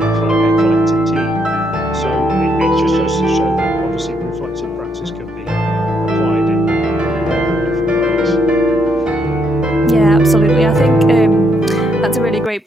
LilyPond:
<<
  \new Staff \with { instrumentName = "Harp" } { \time 3/4 \key a \minor \tempo 4 = 102 <c'' d'' e'' c''' d''' e'''>8 <c'' c'''>8 <e'' e'''>4 <g'' g'''>8 <e'' e'''>8 | <a' a''>8 <g' g''>8 <a' a''>8 <b' b''>8 <a' a''>8 <g' g''>8 | <f' f''>2. | <c'' a''>4 <g' e''>4 <a' f''>16 <g' e''>16 <f' d''>8 |
<f' c''>4 <f' d''>16 <e' c''>16 <d' bes'>8 <f' d''>4 | <a' fis''>4 <e' c''>4 <fis' d''>8 <d' b'>8 | <c' a'>4. <b g'>16 <c' a'>16 <d' b'>4 | }
  \new Staff \with { instrumentName = "Harp" } { \time 3/4 \key a \minor \tuplet 3/2 { <a,, a, g c' e'>8 c'8 d'8 g8 d'8 c'8 d'8 g8 d'8 } | \tuplet 3/2 { d,8 c'8 e'8 fis8 e'8 c'8 e'8 fis8 e'8 } | \tuplet 3/2 { bes,,8 a8 d'8 f8 d'8 a8 d'8 f8 d'8 } | \tuplet 3/2 { <a,, a,>8 g8 e'8 g8 a8 g8 d,8 f8 <c' e'>8 } |
\tuplet 3/2 { bes,,8 f8 d'8 f8 g8 f8 d'8 c'8 d'8 } | \tuplet 3/2 { d,8 d8 e'8 d8 e8 d8 e'8 c'8 e'8 } | \tuplet 3/2 { <a,, a,>8 g8 d'8 g8 a8 g8~ g8 b8 d'8 } | }
>>